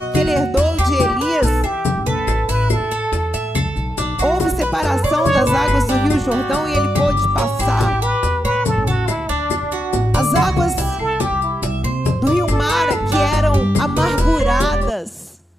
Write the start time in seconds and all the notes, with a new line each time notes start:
Already playing: B2 F#4 D#5
0.14 F#4, high bongo, low bongo, high conga, claves, maracas
0.25 D#2
0.36 high bongo, high conga, maracas
0.57 E2 E4, high bongo, maracas
0.78 E2 G4, high conga, claves, maracas
1.00 G4, high bongo, high conga, maracas
1.10 E2
1.21 B4, high bongo, high conga, maracas
1.42 B1 A4, high bongo, high conga, maracas
1.63 E3 G4 E5, high bongo, high conga, claves
1.85 high bongo, low bongo, high conga, maracas
1.95 A#1
2.06 A4 B4, high bongo, high conga, maracas
2.27 A1, high bongo, high conga, claves, maracas
2.48 A1 E4 B4, high conga, maracas
2.70 A4, high bongo, high conga, claves, maracas
2.80 A1
2.91 A4, high bongo, high conga, maracas
3.12 E2, high bongo, high conga, maracas
3.34 A2 E5, high bongo, high conga, maracas
3.55 C#2 A4, high bongo, low bongo, high conga, claves, maracas
3.76 B1, high bongo, maracas
3.97 B1 D4, high bongo, high conga, maracas
4.18 B1 F#4, high conga, claves, maracas
4.40 F#4, high bongo, high conga, maracas
4.50 B1
4.61 B4, high bongo, high conga, maracas
4.82 F#2 A4, high bongo, high conga, maracas
5.04 B2 C#5 D5, high bongo, high conga, claves
5.11 D5
5.18 C#5
5.25 high bongo, low bongo, high conga, maracas
5.35 A1
5.45 A4 B4, high bongo, high conga, maracas
5.67 G1, high bongo, high conga, claves, maracas
5.88 G1 D4 G4, high conga, maracas
6.10 F#4, high bongo, high conga, claves, maracas
6.20 G1
6.31 G3, high bongo, high conga, maracas
6.52 D2, high bongo, high conga, maracas
6.74 G2 D5, high bongo, high conga
6.95 G4, high bongo, low bongo, high conga, claves, maracas
7.06 G1
7.17 high bongo, maracas
7.38 A1 C#4, high bongo, high conga, maracas
7.59 A1 E4 G4, high conga, claves, maracas
7.80 G4, high bongo, high conga, maracas
7.91 A1
8.02 G4 B4, high bongo, high conga, maracas
8.23 E2, high bongo, high conga, maracas
8.44 A2 B4 C#5, high bongo, high conga, claves
8.66 A4, high bongo, low bongo, high conga, maracas
8.76 A1
8.87 F#4 A4, high bongo, high conga, maracas
9.08 D2 E4, high bongo, high conga, claves, maracas
9.29 D2 D4, high conga
9.50 high bongo, high conga, claves, maracas
9.61 D2
9.71 F#4, high bongo, high conga, maracas
9.92 A1, high bongo, high conga, maracas
10.14 D3 D5, high conga, maracas
10.35 F#4, low bongo, high conga, claves, maracas
10.46 D2
10.56 low bongo, high conga, maracas
10.77 C2 E4 G4, high bongo, high conga, maracas
10.98 C2 A4, high conga, claves
11.20 G4, high bongo, high conga, maracas
11.30 C2
11.42 E4, high bongo, maracas
11.62 C2 E5, high bongo, high conga, maracas
11.83 C3 C5, high bongo, high conga, claves
12.04 A1, high bongo, low bongo, high conga, maracas
12.27 D5, high bongo, high conga, maracas
12.48 G1 A4, high bongo, claves, maracas
12.69 G1 A4 B4, high conga, maracas
12.91 A4, high bongo, high conga, claves, maracas
13.00 G1
13.12 D4 G4, high bongo, high conga, maracas
13.32 G1, high bongo, high conga, maracas
13.54 G2 G4, high bongo, high conga
13.75 F#1, high bongo, low bongo, high conga, claves, maracas
13.97 A#4 B4, high bongo, high conga, maracas
14.18 E1 E4 B4, high bongo, high conga, maracas
14.39 E1 C#5, high conga, claves
14.60 G4 D5, high bongo, high conga, maracas
14.71 E1
14.81 C#5, high bongo, maracas